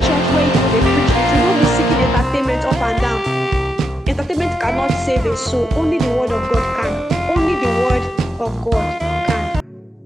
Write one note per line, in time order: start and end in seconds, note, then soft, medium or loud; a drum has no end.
0.00 0.17 F1 loud
0.00 0.54 F2 medium
0.00 0.28 C3 medium
0.00 1.08 F3 medium
0.00 0.28 F3 loud
0.00 0.29 F3 medium
0.00 0.23 A3 loud
0.00 1.08 A3 medium
0.00 0.30 A3 loud
0.00 0.23 C4 loud
0.00 1.09 C4 medium
0.00 0.29 C4 medium
0.00 0.30 C4 loud
0.00 0.23 F4 loud
0.00 1.08 F4 medium
0.00 0.30 F4 medium
0.00 0.23 A4 loud
0.00 0.28 A4 loud
0.00 kick loud
0.00 open hi-hat medium
0.00 cowbell medium
0.26 0.46 F1 medium
0.26 0.55 C3 medium
0.26 0.43 F3 medium
0.26 0.49 A3 medium
0.26 0.49 C4 medium
0.26 0.49 F4 medium
0.26 0.49 A4 loud
0.26 0.56 A4 medium
0.26 open hi-hat medium
0.31 0.41 A3 medium
0.31 0.40 C4 medium
0.31 0.55 C4 medium
0.31 0.56 F4 medium
0.41 0.56 F3 medium
0.41 0.57 A3 medium
0.41 0.57 C4 medium
0.54 0.73 A1 medium
0.54 1.08 F2 medium
0.54 0.81 C3 medium
0.54 1.10 F3 medium
0.54 0.82 F3 medium
0.54 0.76 A3 medium
0.54 0.77 C4 medium
0.54 1.10 C4 medium
0.54 0.77 F4 medium
0.54 1.11 F4 loud
0.54 0.77 A4 loud
0.54 1.11 A4 loud
0.54 snare loud
0.54 open hi-hat medium
0.54 cowbell medium
0.58 0.84 A3 medium
0.58 0.84 C4 loud
0.69 snare soft
0.81 0.99 F1 medium
0.81 1.08 C3 medium
0.81 0.97 F3 medium
0.81 1.04 A3 medium
0.81 0.96 A3 medium
0.81 1.04 C4 medium
0.81 1.04 F4 medium
0.81 1.04 A4 medium
0.81 kick medium
0.81 open hi-hat medium
0.81 cowbell medium
0.85 0.94 C4 medium
0.85 1.10 G4 loud
0.95 1.08 F3 medium
0.95 1.08 A3 medium
0.95 1.08 C4 medium
1.06 1.43 A#1 loud
1.06 1.34 A#2 medium
1.06 1.26 F3 loud
1.06 1.30 A#3 medium
1.06 2.17 A#3 medium
1.06 1.30 D4 medium
1.06 2.17 D4 medium
1.06 1.30 F4 medium
1.06 2.17 F4 medium
1.06 1.30 A#4 medium
1.06 kick loud
1.06 open hi-hat medium
1.06 cowbell medium
1.11 1.37 F3 medium
1.11 2.18 F3 medium
1.11 1.24 A#3 loud
1.11 1.38 A#3 medium
1.11 1.23 D4 loud
1.11 1.38 D4 medium
1.11 1.38 A#4 medium
1.15 1.57 F4 loud
1.24 1.35 F3 medium
1.24 1.37 A#3 medium
1.24 1.37 D4 medium
1.35 1.62 A#2 medium
1.35 1.51 F3 medium
1.35 1.58 A#3 loud
1.35 1.50 A#3 medium
1.35 1.59 D4 medium
1.35 1.48 D4 medium
1.35 1.59 F4 medium
1.35 1.59 A#4 loud
1.35 kick medium
1.35 open hi-hat medium
1.39 1.64 F3 soft
1.39 1.63 A#3 soft
1.39 1.65 D4 soft
1.39 1.64 A#4 medium
1.50 1.63 F3 medium
1.50 1.64 A#3 medium
1.50 1.65 D4 medium
1.56 1.67 D4 medium
1.62 1.81 A#1 loud
1.62 2.16 A#2 medium
1.62 1.91 A#2 medium
1.62 1.92 D3 medium
1.62 2.06 F3 medium
1.62 1.92 F3 medium
1.62 1.85 A#3 medium
1.62 1.90 A#3 medium
1.62 2.05 A#3 medium
1.62 1.85 D4 medium
1.62 2.03 D4 loud
1.62 1.90 D4 medium
1.62 1.85 F4 medium
1.62 1.85 A#4 loud
1.62 1.90 A#4 medium
1.62 snare loud
1.62 open hi-hat medium
1.62 cowbell medium
1.69 1.99 A#3 medium
1.90 2.08 B1 medium
1.90 2.19 F3 soft
1.90 2.13 A#3 medium
1.90 2.19 A#3 medium
1.90 2.18 D4 medium
1.90 2.13 D4 medium
1.90 2.13 F4 medium
1.90 2.19 A#4 medium
1.90 2.13 A#4 medium
1.90 snare medium
1.90 cowbell medium
1.97 2.21 C4 medium
2.03 2.17 A#3 medium
2.03 2.17 D4 medium
2.03 floor tom medium
2.07 2.18 F3 medium
2.17 2.34 C2 medium
2.17 kick loud
2.17 open hi-hat medium
2.22 2.50 C4 medium
2.44 2.62 C2 medium
2.44 open hi-hat medium
2.48 2.77 D#4 medium
2.70 2.89 C2 medium
2.70 snare loud
2.70 open hi-hat medium
2.76 3.02 F4 loud
2.97 3.15 C2 medium
2.97 4.09 G4 loud
2.97 kick medium
2.97 open hi-hat medium
3.24 3.43 C3 medium
3.24 open hi-hat medium
3.52 3.69 C2 medium
3.52 kick medium
3.52 open hi-hat medium
3.78 3.98 C2 medium
3.78 snare loud
3.78 open hi-hat medium
4.06 4.24 F1 medium
4.06 kick medium
4.06 open hi-hat soft
4.21 snare soft
4.33 4.53 F1 medium
4.33 open hi-hat medium
4.41 4.64 F4 medium
4.61 4.80 F1 medium
4.61 open hi-hat medium
4.67 5.22 F4 medium
4.89 5.08 F1 medium
4.89 snare loud
4.89 open hi-hat medium
5.16 5.33 F1 medium
5.16 5.48 C4 medium
5.16 kick medium
5.16 open hi-hat medium
5.31 snare soft
5.43 5.62 F1 loud
5.43 6.00 A3 medium
5.43 open hi-hat medium
5.71 5.88 F1 medium
5.71 kick medium
5.71 open hi-hat medium
6.00 6.16 A1 medium
6.00 6.31 A3 medium
6.00 snare loud
6.00 open hi-hat medium
6.27 6.44 F1 medium
6.27 6.56 C4 medium
6.27 open hi-hat medium
6.43 snare soft
6.54 6.71 F1 medium
6.54 6.81 C4 loud
6.54 kick loud
6.54 open hi-hat medium
6.82 6.98 F1 medium
6.82 7.12 D4 medium
6.82 open hi-hat medium
7.10 7.26 F1 medium
7.10 7.38 F4 medium
7.10 snare loud
7.10 open hi-hat medium
7.36 7.53 F1 medium
7.36 8.45 G4 loud
7.36 kick medium
7.36 open hi-hat medium
7.63 7.81 F2 medium
7.63 open hi-hat medium
7.90 8.07 F1 medium
7.90 kick medium
7.90 open hi-hat medium
8.18 8.35 F1 medium
8.18 snare loud
8.18 open hi-hat medium
8.45 8.62 A#1 medium
8.45 open hi-hat soft
8.72 8.89 D#2 medium
8.72 8.99 F4 medium
8.72 kick loud
8.72 open hi-hat medium
9.00 9.17 D#2 medium
9.00 9.56 F4 loud
9.00 open hi-hat medium
9.28 9.44 D#2 medium
9.28 snare loud
9.28 open hi-hat medium
9.55 9.60 D#2 medium
9.55 9.60 D#4 medium
9.55 kick medium
9.55 open hi-hat medium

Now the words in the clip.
church where you know they preach the truth. Don't be seeking entertainment up and down. Entertainment cannot save a soul. Only the word of God can. Only the word of God can.